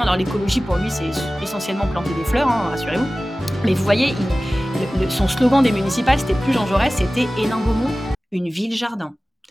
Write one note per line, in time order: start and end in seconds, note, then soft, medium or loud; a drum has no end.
0.00 0.38 C2 medium
0.00 0.24 C3 medium
0.00 0.25 E3 medium
0.00 0.25 G3 medium
0.00 0.25 C4 medium
0.00 0.25 C4 soft
0.00 0.24 G4 medium
0.00 0.25 G4 medium
0.00 0.45 A4 medium
0.00 kick medium
0.05 0.24 G3 soft
0.25 0.48 C3 medium
0.25 0.48 E3 medium
0.25 0.48 G3 medium
0.25 0.48 C4 medium
0.25 0.47 G4 medium
0.25 snare loud
0.25 open hi-hat medium
0.48 0.65 A1 medium
0.48 0.70 G3 soft
0.48 0.70 C4 medium
0.48 0.71 G4 medium
0.48 kick medium
0.70 1.40 D2 loud
0.70 0.93 D3 medium
0.70 0.93 A3 medium
0.70 0.93 D4 medium
0.70 2.27 D4 medium
0.70 2.27 F#4 medium
0.70 0.92 F#4 medium
0.70 2.25 A4 medium
0.70 2.27 D5 medium
0.70 0.95 F#5 loud
0.70 kick loud
0.70 open hi-hat medium
0.93 1.15 A3 soft
0.93 1.15 D4 soft
0.93 1.16 F#4 medium
0.93 1.18 E5 loud
1.15 1.38 D3 medium
1.15 1.38 A3 medium
1.15 1.37 D4 medium
1.15 1.36 F#4 medium
1.15 1.37 F#5 medium
1.15 snare loud
1.15 open hi-hat medium
1.37 2.02 D3 medium
1.37 1.59 A3 soft
1.37 1.60 D4 soft
1.37 1.60 F#4 medium
1.37 1.90 E5 loud
1.60 1.82 D3 medium
1.60 1.83 A3 medium
1.60 1.82 D4 medium
1.60 1.81 F#4 medium
1.60 open hi-hat soft
1.82 2.18 D2 medium
1.82 2.04 A3 soft
1.82 2.04 D4 soft
1.82 2.04 F#4 soft
1.82 kick medium
1.95 2.07 D5 medium
2.05 2.27 D3 medium
2.05 2.27 A3 medium
2.05 2.27 D4 medium
2.05 2.26 F#4 medium
2.05 2.41 C#5 medium
2.05 snare loud
2.05 open hi-hat medium
2.26 2.45 A1 medium
2.26 2.92 A2 medium
2.26 2.93 E3 medium
2.26 2.49 A3 soft
2.26 3.38 C#4 medium
2.26 2.49 C#4 soft
2.26 3.38 E4 medium
2.26 3.38 A4 medium
2.26 2.50 A4 medium
2.26 3.38 C#5 medium
2.26 kick loud
2.39 2.52 E5 medium
2.49 3.19 A1 medium
2.49 2.72 A2 medium
2.49 2.73 E3 medium
2.49 2.73 A3 medium
2.49 2.72 C#4 medium
2.49 2.70 A4 medium
2.49 3.20 F#5 loud
2.49 open hi-hat medium
2.72 2.94 A3 soft
2.72 2.94 C#4 soft
2.72 2.94 A4 medium
2.94 3.17 A2 medium
2.94 3.17 E3 medium
2.94 3.17 A3 medium
2.94 3.17 C#4 medium
2.94 3.16 A4 medium
2.94 snare loud
2.94 open hi-hat medium
3.17 3.40 A3 soft
3.17 3.40 C#4 soft
3.17 3.40 A4 soft
3.17 3.40 E5 medium
3.39 3.57 G1 loud
3.39 4.05 G2 medium
3.39 4.06 D3 medium
3.39 3.62 F3 medium
3.39 3.63 G3 medium
3.39 3.62 B3 medium
3.39 4.05 D4 medium
3.39 4.11 F4 medium
3.39 4.14 G4 medium
3.39 3.61 G4 medium
3.39 4.19 B4 medium
3.39 3.82 D5 medium
3.39 snare medium
3.52 snare medium
3.60 3.96 G1 medium
3.60 3.84 G3 soft
3.60 3.84 B3 soft
3.60 3.85 G4 soft
3.64 3.84 F3 soft
3.75 snare medium
3.85 4.07 G2 medium
3.85 4.07 D3 medium
3.85 4.07 F3 medium
3.85 4.07 G3 medium
3.85 4.06 B3 medium
3.85 4.05 G4 loud
3.85 snare medium
3.98 4.19 A3 medium
3.98 4.21 B3 medium
4.03 4.24 B1 medium
4.03 4.22 C4 medium
4.03 4.23 D4 medium
4.03 4.29 G4 medium
4.07 4.29 G2 medium
4.07 4.28 D3 medium
4.07 4.30 F3 soft
4.07 4.29 G3 medium
4.07 4.30 B3 medium
4.07 4.25 E4 medium
4.07 snare loud
4.12 4.26 F4 medium
4.12 4.28 G4 medium
4.17 4.29 A4 medium
4.17 4.30 B4 medium
4.17 snare medium
4.23 4.27 C5 medium
4.23 4.33 D5 medium
4.28 4.47 C2 loud
4.28 4.52 C3 medium
4.28 4.52 E3 medium
4.28 4.52 G3 medium
4.28 6.06 C4 medium
4.28 4.51 C4 loud
4.28 6.06 E4 medium
4.28 6.05 E4 medium
4.28 4.52 E4 medium
4.28 6.07 G4 medium
4.28 6.05 G4 medium
4.28 4.51 G4 medium
4.28 6.06 C5 medium
4.28 4.51 C5 medium
4.28 6.06 C5 medium
4.28 kick loud
4.28 open hi-hat medium
4.52 4.87 C2 medium
4.52 4.74 G3 soft
4.52 4.73 C4 medium
4.52 4.74 E4 soft
4.52 4.75 G4 medium
4.52 4.75 B4 medium
4.52 kick medium
4.52 open hi-hat medium
4.74 4.97 C3 medium
4.74 4.97 E3 medium
4.74 4.97 G3 medium
4.74 4.95 C4 medium
4.74 4.96 E4 medium
4.74 4.95 G4 medium
4.74 4.94 C5 medium
4.74 snare loud
4.74 open hi-hat medium
4.74 tambourine loud
4.92 5.19 C4 medium
4.92 4.98 D5 medium
4.92 5.19 E5 medium
4.96 5.14 C3 medium
4.96 5.42 C3 medium
4.96 5.16 E3 medium
4.96 5.18 G3 soft
4.96 5.18 E4 medium
4.96 5.19 G4 medium
4.96 kick medium
4.96 open hi-hat medium
5.18 5.89 C2 medium
5.18 5.41 E3 medium
5.18 5.42 G3 medium
5.18 5.40 C4 medium
5.18 5.41 E4 medium
5.18 5.40 G4 medium
5.18 5.53 F#5 medium
5.18 kick loud
5.18 open hi-hat medium
5.41 5.87 C3 medium
5.41 5.61 E3 medium
5.41 5.63 G3 soft
5.41 5.64 C4 medium
5.41 5.63 E4 soft
5.41 5.63 G4 medium
5.41 open hi-hat medium
5.52 5.84 E5 loud
5.63 5.86 C3 medium
5.63 5.86 E3 medium
5.63 5.86 G3 medium
5.63 5.85 C4 medium
5.63 5.85 E4 medium
5.63 5.84 G4 medium
5.63 snare loud
5.63 open hi-hat medium
5.63 tambourine loud
5.85 6.09 G3 soft
5.85 6.07 C4 medium
5.85 6.09 E4 soft
5.85 6.08 G4 soft
5.85 6.38 D5 medium
5.85 open hi-hat medium
6.08 6.26 B1 medium
6.08 6.31 B2 medium
6.08 6.31 F#3 medium
6.08 6.31 A3 medium
6.08 7.64 B3 medium
6.08 6.32 B3 medium
6.08 7.64 D4 medium
6.08 7.63 D4 medium
6.08 6.30 D4 medium
6.08 7.64 F#4 medium
6.08 6.29 F#4 medium
6.08 7.64 A4 medium
6.08 7.63 A4 medium
6.08 7.63 B4 medium
6.08 kick loud
6.08 open hi-hat medium
6.31 6.66 B1 loud
6.31 6.52 A3 soft
6.31 6.52 B3 medium
6.31 6.53 D4 medium
6.31 6.52 F#4 soft
6.31 kick medium
6.31 open hi-hat medium
6.41 6.74 B4 medium
6.52 6.75 B2 medium
6.52 6.76 F#3 medium
6.52 6.76 A3 medium
6.52 6.76 B3 medium
6.52 6.75 D4 medium
6.52 6.74 F#4 medium
6.52 snare loud
6.52 open hi-hat medium
6.52 tambourine loud
6.73 6.93 F#2 medium
6.73 6.98 A3 soft
6.73 6.98 B3 medium
6.73 6.98 D4 soft
6.73 6.98 F#4 medium
6.73 6.97 C5 medium
6.73 kick medium
6.73 open hi-hat medium
6.77 7.21 B2 medium
6.77 6.96 F#3 medium
6.96 7.50 B1 medium
6.96 7.21 F#3 medium
6.96 7.21 A3 medium
6.96 7.20 B3 medium
6.96 7.21 D4 medium
6.96 7.17 D5 medium
6.96 kick loud
6.96 open hi-hat medium
7.00 7.19 F#4 medium
7.17 7.43 F#4 soft
7.17 7.42 B4 medium
7.17 open hi-hat medium
7.21 7.65 B2 medium
7.21 7.41 F#3 medium
7.21 7.43 A3 soft
7.21 7.42 B3 medium
7.21 7.43 D4 soft
7.40 7.66 B2 medium
7.40 7.66 F#3 medium
7.40 7.66 A3 medium
7.40 7.64 B3 medium
7.40 7.65 D4 medium
7.40 7.64 F#4 loud
7.40 7.75 A4 medium
7.40 snare loud
7.40 open hi-hat medium
7.40 tambourine medium
7.65 7.83 A1 loud
7.65 7.85 A2 medium
7.65 7.86 D3 medium
7.65 8.15 A3 medium
7.65 7.88 A3 soft
7.65 8.15 D4 medium
7.65 7.88 D4 soft
7.65 8.15 F#4 medium
7.65 7.88 F#4 medium
7.65 8.15 F#4 medium
7.65 8.15 A4 medium
7.65 kick loud
7.65 open hi-hat medium
7.85 8.05 A1 loud
7.85 8.11 A2 medium
7.85 8.11 D3 medium
7.85 8.08 A4 loud
7.85 open hi-hat medium
7.89 8.11 A3 medium
7.89 8.11 D4 medium
7.89 8.10 F#4 medium
8.07 8.15 A1 medium
8.07 8.15 D4 medium
8.07 8.15 G4 medium
8.07 kick medium
8.07 open hi-hat medium
8.11 8.15 F#4 medium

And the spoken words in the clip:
Alors l'écologie, pour lui, c'est essentiellement planter des fleurs, hein, rassurez-vous. Mais vous voyez, son slogan des municipales, c'était plus Jean Jaurès, c'était Hénin-Beaumont, une ville-jardin.